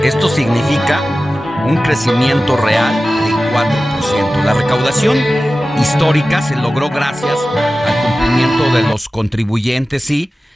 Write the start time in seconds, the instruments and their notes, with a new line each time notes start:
Already playing: tenor saxophone A3, clean electric guitar B3 D4 A4 C#5
0.13 fingered electric bass G1, clean electric guitar G2
0.30 tenor saxophone B3
0.46 clean electric guitar E3, tenor saxophone C#4
0.61 fingered electric bass G1
0.77 fingered electric bass G2, clean electric guitar B3
1.08 fingered electric bass G1
1.43 clean electric guitar E3
1.57 fingered electric bass A1
1.74 fingered electric bass B1, clean electric guitar B3
1.89 fingered electric bass A1
2.06 tenor saxophone B3, clean electric guitar D4, muted fingered electric bass stroke
2.22 fingered electric bass G1
2.37 fingered electric bass G2, clean electric guitar B3, tenor saxophone D4
2.70 fingered electric bass A1, clean electric guitar A2, tenor saxophone D4
3.04 clean electric guitar G3, tenor saxophone E4
3.20 fingered electric bass A1
3.35 fingered electric bass A2, clean electric guitar B3, tenor saxophone D4
3.67 fingered electric bass D2, tenor saxophone C#4
3.99 fingered electric bass E2, clean electric guitar G3, tenor saxophone B3
4.17 tenor saxophone D4
4.31 fingered electric bass C#2, clean electric guitar B3
4.49 tenor saxophone B3
4.66 clean electric guitar D4
4.95 fingered electric bass C#2, clean electric guitar A3, tenor saxophone A3
5.14 clean electric guitar B3
5.28 fingered electric bass D2, clean electric guitar D3
5.48 tenor saxophone B3
5.61 clean electric guitar F#3, tenor saxophone C#4
5.76 fingered electric bass D2
5.92 fingered electric bass D3, clean electric guitar A3
6.24 fingered electric bass D2, clean electric guitar C#4
6.58 clean electric guitar F#3
6.91 clean electric guitar A3
7.23 tenor saxophone B3
7.53 fingered electric bass A1, clean electric guitar A3, tenor saxophone D4
7.86 fingered electric bass B1, clean electric guitar B3, tenor saxophone D4
8.19 clean electric guitar D4, tenor saxophone E4
8.35 fingered electric bass B1
8.51 fingered electric bass B2, clean electric guitar A4
8.83 fingered electric bass C#2, tenor saxophone D4, clean electric guitar C#5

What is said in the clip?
Esto significa un crecimiento real de 4%. La recaudación histórica se logró gracias al cumplimiento de los contribuyentes, sí,